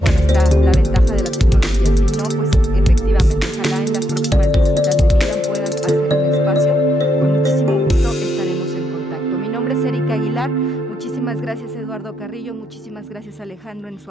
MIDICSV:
0, 0, Header, 1, 6, 480
1, 0, Start_track
1, 0, Key_signature, -1, "minor"
1, 0, Tempo, 447761
1, 789, Time_signature, 4, 2, 24, 8
1, 15085, End_track
2, 0, Start_track
2, 0, Title_t, "Kalimba"
2, 0, Program_c, 0, 108
2, 0, Note_on_c, 0, 72, 77
2, 281, Note_off_c, 0, 72, 0
2, 309, Note_on_c, 0, 72, 96
2, 493, Note_off_c, 0, 72, 0
2, 550, Note_on_c, 0, 67, 79
2, 733, Note_off_c, 0, 67, 0
2, 4631, Note_on_c, 0, 74, 92
2, 4814, Note_off_c, 0, 74, 0
2, 4869, Note_on_c, 0, 72, 81
2, 5053, Note_off_c, 0, 72, 0
2, 5111, Note_on_c, 0, 74, 79
2, 5561, Note_off_c, 0, 74, 0
2, 5589, Note_on_c, 0, 72, 88
2, 6266, Note_off_c, 0, 72, 0
2, 6309, Note_on_c, 0, 69, 73
2, 6493, Note_off_c, 0, 69, 0
2, 6547, Note_on_c, 0, 74, 96
2, 6731, Note_off_c, 0, 74, 0
2, 6790, Note_on_c, 0, 72, 75
2, 6973, Note_off_c, 0, 72, 0
2, 7030, Note_on_c, 0, 74, 78
2, 7481, Note_off_c, 0, 74, 0
2, 7510, Note_on_c, 0, 72, 88
2, 7961, Note_off_c, 0, 72, 0
2, 7990, Note_on_c, 0, 72, 86
2, 8173, Note_off_c, 0, 72, 0
2, 8231, Note_on_c, 0, 67, 80
2, 8414, Note_off_c, 0, 67, 0
2, 8471, Note_on_c, 0, 65, 82
2, 9867, Note_off_c, 0, 65, 0
2, 15085, End_track
3, 0, Start_track
3, 0, Title_t, "Ambient pad"
3, 0, Program_c, 1, 92
3, 0, Note_on_c, 1, 50, 86
3, 0, Note_on_c, 1, 60, 78
3, 0, Note_on_c, 1, 65, 76
3, 0, Note_on_c, 1, 67, 93
3, 746, Note_off_c, 1, 50, 0
3, 751, Note_off_c, 1, 60, 0
3, 751, Note_off_c, 1, 65, 0
3, 770, Note_off_c, 1, 67, 0
3, 789, Note_on_c, 1, 58, 80
3, 789, Note_on_c, 1, 69, 96
3, 790, Note_on_c, 1, 50, 82
3, 790, Note_on_c, 1, 67, 77
3, 2690, Note_off_c, 1, 67, 0
3, 2710, Note_on_c, 1, 65, 78
3, 4591, Note_off_c, 1, 50, 0
3, 4591, Note_off_c, 1, 58, 0
3, 4591, Note_off_c, 1, 69, 0
3, 4610, Note_off_c, 1, 65, 0
3, 4630, Note_on_c, 1, 50, 84
3, 4630, Note_on_c, 1, 60, 76
3, 4630, Note_on_c, 1, 65, 76
3, 4630, Note_on_c, 1, 69, 92
3, 8431, Note_off_c, 1, 50, 0
3, 8431, Note_off_c, 1, 60, 0
3, 8431, Note_off_c, 1, 65, 0
3, 8431, Note_off_c, 1, 69, 0
3, 8469, Note_on_c, 1, 50, 84
3, 8469, Note_on_c, 1, 60, 73
3, 8469, Note_on_c, 1, 65, 76
3, 8469, Note_on_c, 1, 69, 89
3, 13124, Note_off_c, 1, 50, 0
3, 13124, Note_off_c, 1, 60, 0
3, 13124, Note_off_c, 1, 65, 0
3, 13124, Note_off_c, 1, 69, 0
3, 15085, End_track
4, 0, Start_track
4, 0, Title_t, "Synth keys"
4, 0, Program_c, 2, 88
4, 0, Control_c, 2, 64, 127
4, 0, Note_on_c, 2, 50, 78
4, 0, Note_on_c, 2, 60, 75
4, 0, Note_on_c, 2, 65, 74
4, 0, Note_on_c, 2, 69, 86
4, 53, Note_off_c, 2, 50, 0
4, 53, Note_on_c, 2, 50, 80
4, 60, Note_off_c, 2, 60, 0
4, 60, Note_on_c, 2, 60, 73
4, 68, Note_off_c, 2, 65, 0
4, 68, Note_on_c, 2, 65, 68
4, 75, Note_off_c, 2, 69, 0
4, 75, Note_on_c, 2, 69, 90
4, 458, Note_off_c, 2, 50, 0
4, 461, Note_off_c, 2, 60, 0
4, 465, Note_off_c, 2, 65, 0
4, 468, Note_off_c, 2, 69, 0
4, 537, Note_on_c, 2, 50, 74
4, 544, Note_on_c, 2, 60, 66
4, 551, Note_on_c, 2, 65, 59
4, 558, Note_on_c, 2, 69, 76
4, 741, Note_off_c, 2, 50, 0
4, 745, Note_off_c, 2, 60, 0
4, 748, Note_off_c, 2, 65, 0
4, 752, Note_off_c, 2, 69, 0
4, 779, Note_on_c, 2, 50, 104
4, 786, Note_on_c, 2, 58, 88
4, 794, Note_on_c, 2, 67, 81
4, 801, Note_on_c, 2, 69, 107
4, 802, Control_c, 2, 64, 0
4, 1002, Control_c, 2, 64, 127
4, 1081, Note_off_c, 2, 50, 0
4, 1085, Note_off_c, 2, 58, 0
4, 1089, Note_off_c, 2, 67, 0
4, 1092, Note_off_c, 2, 69, 0
4, 1144, Note_on_c, 2, 50, 68
4, 1150, Note_on_c, 2, 58, 68
4, 1158, Note_on_c, 2, 67, 65
4, 1165, Note_on_c, 2, 69, 75
4, 1444, Note_off_c, 2, 50, 0
4, 1447, Note_off_c, 2, 58, 0
4, 1451, Note_off_c, 2, 67, 0
4, 1454, Note_off_c, 2, 69, 0
4, 1504, Note_on_c, 2, 50, 80
4, 1511, Note_on_c, 2, 58, 71
4, 1519, Note_on_c, 2, 67, 64
4, 1526, Note_on_c, 2, 69, 86
4, 1903, Note_off_c, 2, 50, 0
4, 1907, Note_off_c, 2, 58, 0
4, 1910, Note_off_c, 2, 67, 0
4, 1914, Note_off_c, 2, 69, 0
4, 1977, Note_on_c, 2, 50, 78
4, 1984, Note_on_c, 2, 58, 71
4, 1991, Note_on_c, 2, 67, 73
4, 1999, Note_on_c, 2, 69, 91
4, 2578, Note_off_c, 2, 50, 0
4, 2581, Note_off_c, 2, 58, 0
4, 2585, Note_off_c, 2, 67, 0
4, 2589, Note_off_c, 2, 69, 0
4, 2702, Note_on_c, 2, 50, 90
4, 2709, Note_on_c, 2, 58, 88
4, 2716, Note_on_c, 2, 67, 91
4, 2723, Note_on_c, 2, 69, 114
4, 3300, Note_off_c, 2, 50, 0
4, 3304, Note_off_c, 2, 58, 0
4, 3307, Note_off_c, 2, 67, 0
4, 3311, Note_off_c, 2, 69, 0
4, 3423, Note_on_c, 2, 50, 71
4, 3431, Note_on_c, 2, 58, 69
4, 3438, Note_on_c, 2, 67, 66
4, 3445, Note_on_c, 2, 69, 81
4, 3823, Note_off_c, 2, 50, 0
4, 3826, Note_off_c, 2, 58, 0
4, 3830, Note_off_c, 2, 67, 0
4, 3833, Note_off_c, 2, 69, 0
4, 3897, Note_on_c, 2, 50, 76
4, 3905, Note_on_c, 2, 58, 74
4, 3912, Note_on_c, 2, 67, 70
4, 3919, Note_on_c, 2, 69, 82
4, 4300, Note_off_c, 2, 50, 0
4, 4303, Note_off_c, 2, 58, 0
4, 4307, Note_off_c, 2, 67, 0
4, 4311, Note_off_c, 2, 69, 0
4, 4379, Note_on_c, 2, 50, 76
4, 4387, Note_on_c, 2, 58, 62
4, 4393, Note_on_c, 2, 67, 66
4, 4401, Note_on_c, 2, 69, 80
4, 4582, Note_off_c, 2, 50, 0
4, 4586, Note_off_c, 2, 58, 0
4, 4590, Note_off_c, 2, 67, 0
4, 4593, Note_off_c, 2, 69, 0
4, 4622, Note_on_c, 2, 50, 97
4, 4629, Note_on_c, 2, 60, 88
4, 4637, Note_on_c, 2, 65, 94
4, 4641, Control_c, 2, 64, 0
4, 4644, Note_on_c, 2, 69, 101
4, 4812, Control_c, 2, 64, 127
4, 5220, Note_off_c, 2, 50, 0
4, 5224, Note_off_c, 2, 60, 0
4, 5228, Note_off_c, 2, 65, 0
4, 5231, Note_off_c, 2, 69, 0
4, 5331, Note_on_c, 2, 50, 65
4, 5338, Note_on_c, 2, 60, 65
4, 5346, Note_on_c, 2, 65, 65
4, 5353, Note_on_c, 2, 69, 82
4, 6133, Note_off_c, 2, 50, 0
4, 6136, Note_off_c, 2, 60, 0
4, 6140, Note_off_c, 2, 65, 0
4, 6144, Note_off_c, 2, 69, 0
4, 6295, Note_on_c, 2, 50, 77
4, 6302, Note_on_c, 2, 60, 67
4, 6309, Note_on_c, 2, 65, 68
4, 6316, Note_on_c, 2, 69, 85
4, 6500, Note_off_c, 2, 50, 0
4, 6504, Note_off_c, 2, 60, 0
4, 6507, Note_off_c, 2, 65, 0
4, 6511, Note_off_c, 2, 69, 0
4, 6540, Note_on_c, 2, 50, 97
4, 6547, Note_on_c, 2, 60, 91
4, 6554, Note_on_c, 2, 65, 82
4, 6561, Note_on_c, 2, 72, 105
4, 7337, Note_off_c, 2, 50, 0
4, 7341, Note_off_c, 2, 60, 0
4, 7344, Note_off_c, 2, 65, 0
4, 7348, Note_off_c, 2, 72, 0
4, 7737, Note_on_c, 2, 50, 74
4, 7744, Note_on_c, 2, 60, 72
4, 7751, Note_on_c, 2, 65, 70
4, 7759, Note_on_c, 2, 69, 79
4, 8338, Note_off_c, 2, 50, 0
4, 8341, Note_off_c, 2, 60, 0
4, 8345, Note_off_c, 2, 65, 0
4, 8349, Note_off_c, 2, 69, 0
4, 8426, Note_on_c, 2, 50, 80
4, 8455, Note_on_c, 2, 60, 72
4, 8481, Control_c, 2, 64, 0
4, 8484, Note_on_c, 2, 65, 74
4, 8513, Note_on_c, 2, 69, 89
4, 8655, Control_c, 2, 64, 127
4, 13128, Note_off_c, 2, 50, 0
4, 13157, Note_off_c, 2, 60, 0
4, 13186, Note_off_c, 2, 65, 0
4, 13215, Note_off_c, 2, 69, 0
4, 15003, Control_c, 2, 64, 0
4, 15085, End_track
5, 0, Start_track
5, 0, Title_t, "808-style bass"
5, 0, Program_c, 3, 38
5, 69, Note_on_c, 3, 38, 105
5, 760, Note_off_c, 3, 38, 0
5, 789, Note_on_c, 3, 31, 109
5, 1020, Note_off_c, 3, 31, 0
5, 1029, Note_on_c, 3, 31, 108
5, 1259, Note_off_c, 3, 31, 0
5, 1509, Note_on_c, 3, 31, 107
5, 1622, Note_off_c, 3, 31, 0
5, 1629, Note_on_c, 3, 31, 105
5, 2205, Note_off_c, 3, 31, 0
5, 2710, Note_on_c, 3, 31, 110
5, 3055, Note_off_c, 3, 31, 0
5, 3069, Note_on_c, 3, 31, 100
5, 3415, Note_off_c, 3, 31, 0
5, 3429, Note_on_c, 3, 31, 105
5, 3659, Note_off_c, 3, 31, 0
5, 15085, End_track
6, 0, Start_track
6, 0, Title_t, "Drums"
6, 68, Note_on_c, 9, 26, 77
6, 68, Note_on_c, 9, 36, 98
6, 69, Note_on_c, 9, 38, 94
6, 69, Note_on_c, 9, 42, 83
6, 175, Note_off_c, 9, 26, 0
6, 176, Note_off_c, 9, 36, 0
6, 176, Note_off_c, 9, 38, 0
6, 176, Note_off_c, 9, 42, 0
6, 189, Note_on_c, 9, 42, 55
6, 297, Note_off_c, 9, 42, 0
6, 309, Note_on_c, 9, 42, 49
6, 369, Note_off_c, 9, 42, 0
6, 369, Note_on_c, 9, 42, 58
6, 429, Note_off_c, 9, 42, 0
6, 429, Note_on_c, 9, 42, 66
6, 490, Note_off_c, 9, 42, 0
6, 490, Note_on_c, 9, 42, 79
6, 550, Note_off_c, 9, 42, 0
6, 550, Note_on_c, 9, 42, 81
6, 657, Note_off_c, 9, 42, 0
6, 789, Note_on_c, 9, 36, 114
6, 790, Note_on_c, 9, 42, 84
6, 897, Note_off_c, 9, 36, 0
6, 897, Note_off_c, 9, 42, 0
6, 910, Note_on_c, 9, 42, 63
6, 1017, Note_off_c, 9, 42, 0
6, 1029, Note_on_c, 9, 36, 92
6, 1136, Note_off_c, 9, 36, 0
6, 1150, Note_on_c, 9, 42, 50
6, 1257, Note_off_c, 9, 42, 0
6, 1270, Note_on_c, 9, 42, 48
6, 1350, Note_off_c, 9, 42, 0
6, 1350, Note_on_c, 9, 42, 66
6, 1430, Note_off_c, 9, 42, 0
6, 1430, Note_on_c, 9, 42, 78
6, 1509, Note_on_c, 9, 36, 103
6, 1510, Note_off_c, 9, 42, 0
6, 1510, Note_on_c, 9, 42, 86
6, 1616, Note_off_c, 9, 36, 0
6, 1617, Note_off_c, 9, 42, 0
6, 1629, Note_on_c, 9, 36, 92
6, 1630, Note_on_c, 9, 42, 59
6, 1736, Note_off_c, 9, 36, 0
6, 1737, Note_off_c, 9, 42, 0
6, 1748, Note_on_c, 9, 26, 85
6, 1749, Note_on_c, 9, 38, 108
6, 1750, Note_on_c, 9, 42, 81
6, 1855, Note_off_c, 9, 26, 0
6, 1856, Note_off_c, 9, 38, 0
6, 1857, Note_off_c, 9, 42, 0
6, 1869, Note_on_c, 9, 42, 72
6, 1977, Note_off_c, 9, 42, 0
6, 1989, Note_on_c, 9, 42, 83
6, 2097, Note_off_c, 9, 42, 0
6, 2109, Note_on_c, 9, 42, 53
6, 2216, Note_off_c, 9, 42, 0
6, 2229, Note_on_c, 9, 42, 48
6, 2290, Note_off_c, 9, 42, 0
6, 2290, Note_on_c, 9, 42, 59
6, 2349, Note_off_c, 9, 42, 0
6, 2349, Note_on_c, 9, 42, 67
6, 2410, Note_off_c, 9, 42, 0
6, 2410, Note_on_c, 9, 42, 78
6, 2470, Note_off_c, 9, 42, 0
6, 2470, Note_on_c, 9, 42, 76
6, 2577, Note_off_c, 9, 42, 0
6, 2710, Note_on_c, 9, 36, 119
6, 2710, Note_on_c, 9, 42, 87
6, 2817, Note_off_c, 9, 36, 0
6, 2817, Note_off_c, 9, 42, 0
6, 2830, Note_on_c, 9, 42, 65
6, 2937, Note_off_c, 9, 42, 0
6, 3069, Note_on_c, 9, 36, 96
6, 3069, Note_on_c, 9, 42, 50
6, 3176, Note_off_c, 9, 36, 0
6, 3177, Note_off_c, 9, 42, 0
6, 3189, Note_on_c, 9, 42, 77
6, 3296, Note_off_c, 9, 42, 0
6, 3429, Note_on_c, 9, 36, 102
6, 3429, Note_on_c, 9, 46, 90
6, 3536, Note_off_c, 9, 36, 0
6, 3536, Note_off_c, 9, 46, 0
6, 3549, Note_on_c, 9, 42, 60
6, 3656, Note_off_c, 9, 42, 0
6, 3667, Note_on_c, 9, 26, 87
6, 3668, Note_on_c, 9, 38, 108
6, 3669, Note_on_c, 9, 42, 78
6, 3774, Note_off_c, 9, 26, 0
6, 3775, Note_off_c, 9, 38, 0
6, 3776, Note_off_c, 9, 42, 0
6, 3789, Note_on_c, 9, 42, 72
6, 3896, Note_off_c, 9, 42, 0
6, 3908, Note_on_c, 9, 26, 75
6, 3909, Note_on_c, 9, 38, 97
6, 3909, Note_on_c, 9, 42, 83
6, 4015, Note_off_c, 9, 26, 0
6, 4016, Note_off_c, 9, 38, 0
6, 4016, Note_off_c, 9, 42, 0
6, 4029, Note_on_c, 9, 42, 53
6, 4136, Note_off_c, 9, 42, 0
6, 4149, Note_on_c, 9, 42, 68
6, 4229, Note_off_c, 9, 42, 0
6, 4229, Note_on_c, 9, 42, 67
6, 4308, Note_off_c, 9, 42, 0
6, 4308, Note_on_c, 9, 42, 65
6, 4389, Note_off_c, 9, 42, 0
6, 4389, Note_on_c, 9, 42, 48
6, 4469, Note_off_c, 9, 42, 0
6, 4469, Note_on_c, 9, 42, 64
6, 4549, Note_off_c, 9, 42, 0
6, 4549, Note_on_c, 9, 42, 81
6, 4629, Note_off_c, 9, 42, 0
6, 4629, Note_on_c, 9, 36, 115
6, 4629, Note_on_c, 9, 42, 86
6, 4736, Note_off_c, 9, 42, 0
6, 4737, Note_off_c, 9, 36, 0
6, 4749, Note_on_c, 9, 42, 65
6, 4856, Note_off_c, 9, 42, 0
6, 4869, Note_on_c, 9, 36, 89
6, 4976, Note_off_c, 9, 36, 0
6, 4989, Note_on_c, 9, 42, 47
6, 5097, Note_off_c, 9, 42, 0
6, 5109, Note_on_c, 9, 42, 49
6, 5190, Note_off_c, 9, 42, 0
6, 5190, Note_on_c, 9, 42, 62
6, 5269, Note_off_c, 9, 42, 0
6, 5269, Note_on_c, 9, 42, 82
6, 5349, Note_off_c, 9, 42, 0
6, 5349, Note_on_c, 9, 36, 100
6, 5349, Note_on_c, 9, 42, 89
6, 5456, Note_off_c, 9, 36, 0
6, 5456, Note_off_c, 9, 42, 0
6, 5468, Note_on_c, 9, 36, 92
6, 5468, Note_on_c, 9, 42, 59
6, 5576, Note_off_c, 9, 36, 0
6, 5576, Note_off_c, 9, 42, 0
6, 5587, Note_on_c, 9, 26, 82
6, 5588, Note_on_c, 9, 38, 105
6, 5588, Note_on_c, 9, 42, 75
6, 5694, Note_off_c, 9, 26, 0
6, 5695, Note_off_c, 9, 38, 0
6, 5696, Note_off_c, 9, 42, 0
6, 5709, Note_on_c, 9, 42, 71
6, 5816, Note_off_c, 9, 42, 0
6, 5829, Note_on_c, 9, 42, 80
6, 5936, Note_off_c, 9, 42, 0
6, 5949, Note_on_c, 9, 42, 53
6, 6056, Note_off_c, 9, 42, 0
6, 6070, Note_on_c, 9, 42, 49
6, 6129, Note_off_c, 9, 42, 0
6, 6129, Note_on_c, 9, 42, 58
6, 6190, Note_off_c, 9, 42, 0
6, 6190, Note_on_c, 9, 42, 67
6, 6250, Note_off_c, 9, 42, 0
6, 6250, Note_on_c, 9, 42, 80
6, 6309, Note_off_c, 9, 42, 0
6, 6309, Note_on_c, 9, 42, 77
6, 6417, Note_off_c, 9, 42, 0
6, 8470, Note_on_c, 9, 36, 106
6, 8470, Note_on_c, 9, 49, 87
6, 8577, Note_off_c, 9, 36, 0
6, 8577, Note_off_c, 9, 49, 0
6, 15085, End_track
0, 0, End_of_file